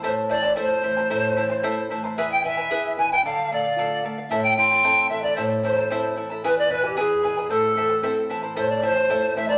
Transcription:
<<
  \new Staff \with { instrumentName = "Pan flute" } { \time 2/4 \key a \minor \tempo 4 = 113 c''8 d''8 c''4~ | c''4. r8 | e''16 g''16 e''4 gis''16 g''16 | f''8 d''4 r8 |
e''16 g''16 g''4 e''16 d''16 | c''8 c''4 r8 | b'16 d''16 b'16 g'16 gis'4 | a'4. r8 |
c''16 d''16 c''4 e''16 d''16 | }
  \new Staff \with { instrumentName = "Pan flute" } { \time 2/4 \key a \minor c''8 d''8 c''4~ | c''4. r8 | e''16 g''16 e''4 gis''16 g''16 | a''8 f''4 r8 |
e''16 g''16 c'''4 e''16 d''16 | c''8 c''4 r8 | b'16 d''16 b'16 g'16 gis'4 | a'4. r8 |
c''16 d''16 c''4 e''16 d''16 | }
  \new Staff \with { instrumentName = "Charango" } { \time 2/4 \key a \minor <e' a' c'' e'' a''>8 <e' c'' e'' a''>16 <e' c'' a''>16 <e' a' c'' e'' a''>8 <e' c'' e'' a''>16 <e' c'' a''>16 | <e' a' c'' e'' a''>8 <e' c'' e'' a''>16 <e' c'' a''>16 <e' a' c'' e'' a''>8 <e' c'' e'' a''>16 <e' c'' a''>16 | <e' gis' b' e'' gis''>8 <e' b' e'' gis''>16 <e' b' gis''>16 <e' gis' b' e'' gis''>8 <e' b' e'' gis''>16 <e' b' gis''>16 | <a' d'' f''>8 <a' d'' f''>16 <d'' f''>16 <a' d'' f''>8 <a' d'' f''>16 <d'' f''>16 |
<e' a' c'' e'' a''>8 <e' a' e'' a''>16 <e' a' a''>16 <e' a' c'' e'' a''>8 <e' a' e'' a''>16 <e' a' a''>16 | <e' a' c'' e'' a''>8 <e' a' e'' a''>16 <e' a' a''>16 <e' a' c'' e'' a''>8 <e' a' e'' a''>16 <e' a' a''>16 | <e' gis' b' e'' gis''>8 <e' b' e'' gis''>16 <e' b' gis''>16 <e' gis' b' e'' gis''>8 <e' b' e'' gis''>16 <e' b' gis''>16 | <e' a' c'' e'' a''>8 <e' c'' e'' a''>16 <e' c'' a''>16 <e' a' c'' e'' a''>8 <e' c'' e'' a''>16 <e' c'' a''>16 |
<e' a' c'' e'' a''>8 <e' c'' e'' a''>16 <e' c'' a''>16 <e' a' c'' e'' a''>8 <e' c'' e'' a''>16 <e' c'' a''>16 | }
  \new Staff \with { instrumentName = "Nylon-string guitar" } { \clef bass \time 2/4 \key a \minor a,8 e8 a8 e8 | a,8 e8 a8 e8 | e,8 b,8 e8 b,8 | d8 a8 f'8 a8 |
a,8 e8 c'8 e8 | a,8 e8 c'8 e8 | e,8 b,8 e8 b,8 | a,8 e8 c'8 e8 |
a,8 e8 a8 e8 | }
>>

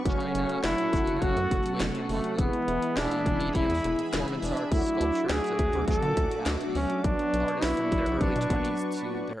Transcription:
<<
  \new Staff \with { instrumentName = "Analog synth pad" } { \time 4/4 \key e \mixolydian \tempo 4 = 103 << { <a' cis'''>1 | <gis' b''>1 | <fis' d'''>1 | <b' cis'''>1 | } \\ { fis''1 | e''1~ | e''1 | d''1 | } >> }
  \new Staff \with { instrumentName = "Trombone" } { \time 4/4 \key e \mixolydian cis'4 e'4 fis'4 r8 a8 | b4 d'4 e'4 r8 d'8 | e'4 gis'4 a'4 r8 cis'8 | d'4 e'4 d'4. r8 | }
  \new Staff \with { instrumentName = "Analog polysynth" } { \time 4/4 \key e \mixolydian <fis a cis' fis'>1 | <e gis b e'>1 | <fis a d' fis'>1 | <fis b d' fis'>1 | }
  \new Staff \with { instrumentName = "Analog synth bass" } { \clef bass \time 4/4 \key e \mixolydian fis,,16 r16 fis,,16 r16 fis,,16 r16 fis,,16 fis,,16 fis,,16 fis,16 fis,,16 r16 fis,,16 r16 fis,,16 r16 | e,,16 r16 e,,16 r16 e,,16 r16 e,,16 e,,16 e,,16 e,16 e,,16 r16 e,,16 r16 e,,16 r16 | d,16 r16 d,16 r16 d,16 r16 d,16 d,16 d,16 d16 d,16 r16 d,16 r16 d,16 r16 | b,,16 r16 b,,16 r16 b,,16 r16 b,,16 b,,16 b,,16 b,16 b,,16 r4 r16 | }
  \new DrumStaff \with { instrumentName = "Drums" } \drummode { \time 4/4 <hh bd>16 hh16 hh16 hh16 <hh sn>16 hh16 <hh bd>16 hh16 <hh bd>16 hh16 <hh bd>16 hh16 <hc hh sn>16 hh16 hho16 hh16 | <hh bd>16 hh16 hh16 hh16 <hh sn>16 hh16 <hh bd>16 hh16 <hh bd>16 hh16 hh16 hh16 <hc hh sn>16 hh16 hho16 hh16 | <hh bd>16 hh16 hh16 hh16 <hh sn>16 hh16 <hh bd>16 hh16 <hh bd>16 hh16 <hh bd>16 hh16 <hc hh sn>16 hh16 hho16 hh16 | <hh bd>16 hh16 hh16 hh16 <hh sn>16 hh16 <hh bd>16 hh16 <hh bd>16 hh16 <hh bd>16 hh16 r4 | }
>>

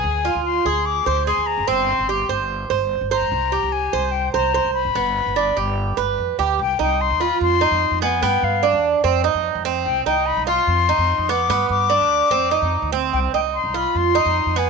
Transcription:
<<
  \new Staff \with { instrumentName = "Flute" } { \time 4/4 \key g \phrygian \tempo 4 = 147 aes''4 c'''4 d'''4 c'''8 bes''8 | c'''2 r4. bes''8~ | bes''4 aes''4 g''8 bes''4 b''8~ | b''2. r4 |
\key c \minor g''8 g''8 c'''8 b''8 c'''4. aes''8 | g''8 f''4 r2 r8 | g''8 g''8 b''8 c'''2 d'''8~ | d'''8 d'''2. r8 |
g''8 g''8 c'''8 b''8 c'''4. aes''8 | }
  \new Staff \with { instrumentName = "Cuban tres" } { \time 4/4 \key g \phrygian aes'8 f'4 aes'4 c''8 aes'4 | c'4 g'8 c''4 c''4 c''8~ | c''8 g'4 c''4 c''8 c''4 | b4 d'8 g'4 b'4 g'8 |
\key c \minor r8 ees'4 f'4 ees'4 b8 | b4 d'4 c'8 ees'4 c'8~ | c'8 ees'4 f'4 ees'4 b8 | b4 d'4 c'8 ees'4 c'8~ |
c'8 ees'4 f'4 ees'4 b8 | }
  \new Staff \with { instrumentName = "Upright bass" } { \clef bass \time 4/4 \key g \phrygian d,8. d,8. d,4 d,8. d,8 aes,,16 | g,,8. g,,8. g,,4 g,,8. g,,8 g,16 | c,8. c,8. c,4 c,8. c,8 aes,,16 | g,,8. g,,8. g,,4 g,,8 f,8 d,8 |
\key c \minor c,8 c,8. ees,8 r16 f,8. f,8 f,8. | g,8 g,8. e,8 r16 f,8. f,8 f,8. | c,8 c,8. c,8 r16 f,8. f,8 f,8. | g,8 g,8. d,8 r16 f,8. f,8 d,8. |
c,8 c,8. c,8 r16 f,8. f,8 f,8. | }
>>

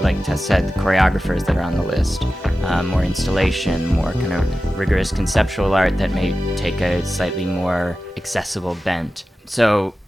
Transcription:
<<
  \new Staff \with { instrumentName = "String machine" } { \time 4/4 \key g \major \tempo 4 = 124 <g' b' d'' a''>1 | <g' b' e'' b''>1~ | <g' b' e'' b''>1 | <g' b' d'' b''>1~ |
<g' b' d'' b''>1 | }
  \new Staff \with { instrumentName = "Analog synth bass" } { \clef bass \time 4/4 \key g \major g,,8 d,8 g,,8 g,,8 g,,8 g,,8 g,,8 g,,8 | e,,8 b,,8 e,,8 e,,8 e,,8 e,,8 e,,8 e,,8 | e,,8 b,,8 e,,8 e,,8 e,,8 e,,8 e,,8 e,,8 | g,,2. r4 |
r1 | }
  \new DrumStaff \with { instrumentName = "Drums" } \drummode { \time 4/4 <hh bd>16 hh16 hh16 hh16 <hc hh bd>16 hh16 hh16 hh16 <hh bd>16 hh16 hh16 hh16 <hc hh bd>16 hh16 hh16 hh16 | <hh bd>16 hh16 hh16 hh16 <hc hh bd>16 hh16 hh16 hh16 <hh bd>16 hh16 hh16 hh16 <hc hh bd>16 hh16 hh16 hh16 | <hh bd>16 hh16 hh16 hh16 <hc hh bd>16 hh16 hh16 hh16 <hh bd>16 hh16 hh16 hh16 <hc bd>16 hh16 hh16 hh16 | r4 r4 r4 r4 |
r4 r4 r4 r4 | }
>>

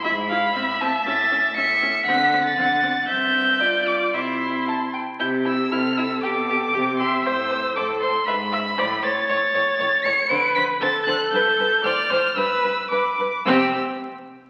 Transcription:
<<
  \new Staff \with { instrumentName = "Violin" } { \time 2/4 \key c \major \tempo 4 = 117 b''4. a''8 | a'''4 cis''''4 | b'''8. a'''4~ a'''16 | g'''4. d'''8 |
c'''4. r8 | g'''8 e'''8 f'''8 e'''8 | d'''4. c'''8 | e'''4 d'''8 c'''8 |
b''4. a'''8 | a'''4. cis''''8 | d''''8 b'''8 a'''8 fis'''8 | g'''4 f'''4 |
e'''4 d'''4 | e'''8 r4. | }
  \new Staff \with { instrumentName = "Violin" } { \time 2/4 \key c \major e''8 f''8 e''4~ | e''4 e''4 | fis''4 fis''4 | e''4 d''4 |
e''4 a''8 g''8 | e'8 e'8 e'8 e'8 | g'8 g'8 g'8 g'8 | c''8 c''8 c''8 c''8 |
e''8 e''8 c''8 c''8 | cis''8 cis''8 cis''8 cis''8 | c''8 c''8 c''8 c''8 | b'8 b'8 c''8 c''8 |
b'8 b'8 b'8 b'8 | g'8 r4. | }
  \new Staff \with { instrumentName = "Viola" } { \time 2/4 \key c \major e'8 e'8 c'8 c'8 | cis'8 cis'8 cis'8 cis'8 | c'8 c'8 c'8 c'8 | c'4 f'4 |
e'4. r8 | g'4 a'4~ | a'4 g'8 e''8 | c''4 a'4 |
b'8 e''8 d''8 des''8~ | des''2 | b'4 a'4~ | a'4 d''8 c''8 |
b'4 b'8 r8 | c'8 r4. | }
  \new Staff \with { instrumentName = "Cello" } { \clef bass \time 2/4 \key c \major gis,4 a,4 | a,4 a,4 | d4 d4 | g,2 |
c4. r8 | c4 c4 | b,4 c4 | a,4 a,4 |
gis,4 a,4 | a,8 a,8 a,8 a,8 | d8 d8 d8 d8 | g,8 g,8 a,8 a,8 |
g,8 g,8 g,8 g,8 | c8 r4. | }
>>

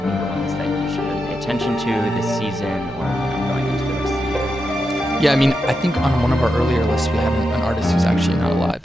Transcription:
<<
  \new Staff \with { instrumentName = "Violin section" } { \time 3/4 \key g \minor \tempo 4 = 63 g''4 a''8 bes''4 g''8 | \key c \minor d'''2. | c'''4 bes''4 aes''8 r8 | }
  \new Staff \with { instrumentName = "Viola section" } { \time 3/4 \key g \minor c''8 bes'8 a'2 | \key c \minor g'4 g'4 bes'4 | c''2 bes'8 aes'8 | }
  \new Staff \with { instrumentName = "Violin section" } { \time 3/4 \key g \minor << { d''4 d''2 | \key c \minor ees''4 f''2 | ees''4 ees''4 d''4 | } \\ { bes'4 a'4 g'4 | g'8 f'8 g'4 g'8 f'8 | ees'4 g'8 g'8 aes'8 bes'8 | } >> }
  \new Staff \with { instrumentName = "Grand piano" } { \time 3/4 \key g \minor \tuplet 3/2 { g,8 d8 d'8 g'8 d''8 g'8 g''8 d''8 g'8 } | \key c \minor \tuplet 3/2 { c,8 g,8 ees'8 g'8 c''8 ees''8 g''8 ees''8 c''8 } | \tuplet 3/2 { ees,8 ees8 ees'8 g'8 c''8 ees''8 f,8 d'8 <aes' d''>8 } | }
  \new Staff \with { instrumentName = "Cello section" } { \time 3/4 \key g \minor g4 a8 bes4 g8 | \key c \minor d'2. | c'4 bes4 aes8 r8 | }
  \new Staff \with { instrumentName = "Double bass section" } { \clef bass \time 3/4 \key g \minor g,,2 bes,,4 | \key c \minor c,2 d,4 | ees,2 f,4 | }
>>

